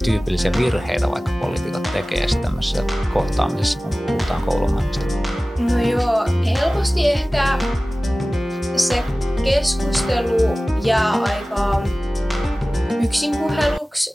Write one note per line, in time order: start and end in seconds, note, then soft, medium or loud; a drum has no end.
0.00 0.60 F1 medium
0.00 2.41 F3 medium
0.00 2.40 C4 medium
0.09 0.18 D#4 medium
0.09 2.42 F4 medium
0.09 kick medium
0.09 cabasa soft
0.26 cabasa soft
0.38 0.54 F3 medium
0.38 cabasa medium
0.55 0.67 A#3 medium
0.55 clap medium
0.55 low conga medium
0.55 cabasa soft
0.68 kick loud
0.68 cabasa soft
0.84 udu medium
0.84 cabasa soft
0.97 1.08 C2 medium
0.97 1.25 G3 medium
0.97 cabasa medium
1.15 cabasa soft
1.26 1.37 A#1 medium
1.26 1.84 F3 medium
1.26 kick loud
1.26 cabasa soft
1.43 low conga medium
1.43 cabasa soft
1.56 udu medium
1.56 cabasa medium
1.73 cabasa soft
1.85 1.95 D#4 medium
1.85 kick medium
1.85 clap medium
1.85 cabasa soft
2.03 cabasa soft
2.15 2.35 F1 medium
2.15 2.31 F3 medium
2.15 cabasa medium
2.31 2.44 A#3 medium
2.31 udu loud
2.31 low conga medium
2.31 cabasa soft
2.44 3.34 F1 medium
2.44 7.11 G3 medium
2.44 7.11 D4 medium
2.44 4.77 G4 medium
2.44 7.11 A#4 medium
2.44 kick loud
2.44 cabasa soft
2.61 cabasa soft
2.74 3.02 G3 medium
2.74 cabasa medium
2.90 clap medium
2.90 cabasa soft
3.03 3.61 F3 medium
3.03 kick loud
3.03 cabasa soft
3.19 low conga medium
3.19 cabasa soft
3.32 3.43 C2 medium
3.32 cabasa medium
3.49 cabasa soft
3.62 3.72 D4 medium
3.62 kick loud
3.62 cabasa soft
3.79 cabasa soft
3.91 4.07 F3 medium
3.91 udu medium
3.91 cabasa medium
4.08 4.20 A#3 medium
4.08 low conga medium
4.08 cabasa soft
4.21 5.31 F1 medium
4.21 kick loud
4.21 clap medium
4.21 cabasa soft
4.38 cabasa soft
4.50 4.78 G3 medium
4.50 cabasa medium
4.67 udu medium
4.67 cabasa soft
4.80 5.37 F3 medium
4.80 7.13 F4 medium
4.80 kick medium
4.80 cabasa soft
4.96 low conga medium
4.96 cabasa soft
5.09 cabasa medium
5.25 clap medium
5.25 cabasa soft
5.38 5.48 D4 medium
5.38 kick loud
5.38 cabasa soft
5.55 udu medium
5.55 cabasa soft
5.68 5.79 C2 medium
5.68 5.83 F3 medium
5.68 cabasa medium
5.84 5.96 A#3 medium
5.84 low conga medium
5.84 cabasa soft
5.97 kick loud
5.97 cabasa soft
6.15 cabasa soft
6.26 6.58 F2 medium
6.26 6.41 F3 medium
6.26 udu medium
6.26 cabasa medium
6.45 cabasa soft
6.56 7.07 C2 medium
6.56 6.72 C4 medium
6.56 kick loud
6.56 clap medium
6.56 cabasa soft
6.73 6.85 F3 medium
6.73 low conga medium
6.73 cabasa soft
6.87 cabasa medium
7.03 udu medium
7.03 cabasa soft
7.15 8.05 F1 loud
7.15 11.82 F3 medium
7.15 11.82 C4 medium
7.15 7.24 D#4 medium
7.15 11.82 G4 medium
7.15 kick loud
7.15 cabasa soft
7.32 low conga medium
7.32 cabasa soft
7.45 7.60 F3 medium
7.45 cabasa medium
7.61 7.73 A#3 loud
7.61 clap medium
7.61 cabasa soft
7.74 kick loud
7.74 cabasa soft
7.91 cabasa soft
8.03 8.14 C2 medium
8.03 8.31 G3 medium
8.03 cabasa medium
8.20 low conga medium
8.20 cabasa soft
8.33 8.90 F3 medium
8.33 kick loud
8.33 cabasa soft
8.50 cabasa soft
8.62 udu medium
8.62 cabasa medium
8.80 cabasa soft
8.91 10.02 F1 medium
8.91 9.01 D#4 medium
8.91 kick medium
8.91 clap medium
8.91 cabasa soft
9.08 low conga medium
9.08 cabasa soft
9.21 9.37 F3 medium
9.21 cabasa medium
9.37 9.50 A#3 medium
9.37 udu medium
9.37 cabasa soft
9.50 kick medium
9.50 cabasa soft
9.67 cabasa soft
9.79 10.08 G3 medium
9.79 cabasa medium
9.96 clap medium
9.96 low conga medium
9.96 cabasa soft
10.09 10.67 F3 medium
10.09 kick medium
10.09 cabasa soft
10.25 udu medium
10.25 cabasa soft
10.38 10.49 C2 medium
10.38 cabasa medium
10.56 cabasa soft
10.68 10.78 A#1 loud
10.68 10.77 D#4 medium
10.68 kick loud
10.68 cabasa soft
10.84 low conga medium
10.84 cabasa soft
10.97 11.13 F3 medium
10.97 udu medium
10.97 cabasa medium
11.14 11.26 A#3 loud
11.14 cabasa soft
11.26 kick loud
11.26 clap medium
11.26 cabasa soft
11.44 cabasa soft
11.56 11.76 F1 medium
11.56 11.84 G3 medium
11.56 cabasa medium
11.72 udu medium
11.72 low conga medium
11.72 cabasa soft
11.85 12.75 F1 loud
11.85 12.43 F3 medium
11.85 13.78 G3 medium
11.85 13.78 D4 medium
11.85 13.78 A#4 medium
11.85 13.78 G5 medium
11.85 kick medium
11.85 cabasa soft
12.03 cabasa soft
12.15 cabasa medium
12.31 clap medium
12.31 cabasa soft
12.44 12.54 D4 medium
12.44 kick loud
12.44 cabasa soft
12.61 low conga medium
12.61 cabasa soft
12.74 12.84 C2 medium
12.74 12.89 F3 medium
12.74 cabasa medium
12.90 13.02 A#3 loud
12.90 cabasa soft
13.03 kick medium
13.03 cabasa soft
13.20 cabasa soft
13.32 13.61 G3 medium
13.32 udu medium
13.32 cabasa medium
13.49 low conga medium
13.49 cabasa soft
13.61 13.78 F1 medium
13.61 13.78 F3 medium
13.61 kick medium
13.61 clap medium
13.61 cabasa soft